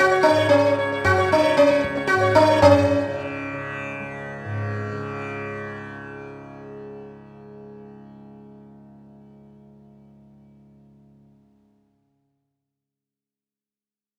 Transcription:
Already playing: C#2 G#2 C#3 C#5
0.00 F#4, tabla tin
0.11 C#5
0.23 D4, tabla na
0.29 G#2
0.38 C#5
0.49 C#4, tabla na
0.66 C#5
0.75 C#3 C#5
0.92 C#5
1.05 F#4, tabla na, tabla ge
1.18 C#3 C#5
1.31 D4, tabla te
1.43 C#5
1.57 C#4, tabla te
1.68 C#2 C#5, tabla te
1.81 C#5, tabla ke
1.95 C#5, tabla te
2.07 F#4, tabla te
2.14 G#2
2.21 C#5, tabla te
2.35 D4, tabla ke
2.49 C#5, tabla te
2.62 G#2 C#4, tabla na, tabla ge
3.07 C#3
3.53 C#3
3.99 C#2
4.44 G#2
4.63 C4
4.92 C#3

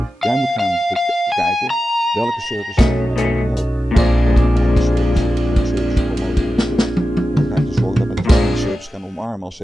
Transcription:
0.23 F5
0.59 F5
0.96 F5
1.32 G#5
1.70 A#5
2.77 B1 D#3 A3 C#4 D#4 F#4 A4 C#5 D#5, kick, snare, closed hi-hat
3.16 B2 D#3 A3 C#4, closed hi-hat
3.56 closed hi-hat
3.91 A#2 F4
3.96 A#1 F3 C4 D4 F4 G#4 C5 D5, kick, crash
4.03 G#3
4.08 D4
4.36 kick, crash
4.56 crash
4.76 kick, crash
4.97 crash
5.16 kick, crash
5.37 crash
5.56 kick, crash
5.77 crash
5.97 kick, crash
6.17 crash
6.37 kick, crash
6.58 snare
6.78 snare
6.97 high tom
7.17 high tom
7.37 mid tom
7.57 mid tom
7.77 mid tom
7.96 mid tom
8.17 floor tom
8.25 A#2 C4 D4 F4 G#4
8.29 A#1 F3 C5 D5, kick, snare, crash
8.37 G#3
8.42 D4

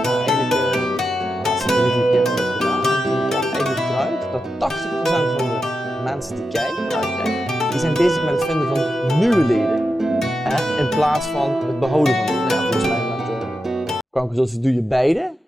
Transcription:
0.03 B2 B4
0.26 F#3 B3 D#4 A4
0.51 F#2 B4
0.73 F#3 B3 D#4 G4
0.97 F#2 F#4
1.20 F#3 A3 C4
1.44 F#2 A4
1.61 C5
1.65 F#3 A3 C4 B4
1.90 B2
2.13 F#3 B3 D#4
2.26 C5
2.36 F#2 B4
2.59 F#3 B3 D#4 G4
2.82 C3 G4
3.05 G3 C4 E4
3.28 G2 A4
3.42 G4
3.52 G3 C4 E4 F#4
3.60 G4
3.66 F#4
3.75 B2 E4
3.99 F#3 B3 D#5
4.22 F#2
4.44 F#3 B3 D#4
4.68 E3 G4
4.91 B3 E4 G4
5.05 B4
5.16 B2
5.38 B3 E4 G4 A4
5.62 B2 G4
5.84 B3 E4 F#4
6.08 F#2
6.30 B3 E4 F#4
6.53 F#2 C5
6.77 F#3 A3 C4
6.91 A4
7.01 F#2 G4
7.23 F#3 A3 C4 F#4
7.46 B2 G4
7.60 A4
7.69 F#3 B3 D#4 B4
7.93 F#2 B4
8.16 F#3 B3 D#4
8.38 E3 G4
8.62 E4 F#4 G4
8.76 B4
8.85 B2
9.07 E4 F#4 G4 A4
9.30 A2 G4
9.53 A3 C4 E4
9.77 E2
9.99 A3 C4 E4
10.22 B2 F#4
10.46 A3 B3 D#4
10.51 C5
10.58 B4
10.69 F#2
10.91 A3 B3 D#4 A4
11.14 E3 E4
11.37 E4 F#4 G4
11.61 B2
11.82 E4 F#4 G4
12.06 F#3 F#4
12.28 C4 F#4 A4
12.50 F#3 B4
12.72 C4 F#4 A4
12.84 G4
12.96 B2
13.19 B3 D#4 F#5
13.41 F#2
13.64 B3 D#4 F#4
13.87 F#2 A4

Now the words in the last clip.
En eigenlijk, eh, de laatste drie, vier keer hebben we dat gedaan. En toen kwam eigenlijk eruit dat 80% van de mensen die kijken, live kijken, die zijn bezig met het vinden van nieuwe leden. Mm. Hè, in plaats van het behouden van leden. Nou ja, volgens mij met kankerconsultie doe je beide.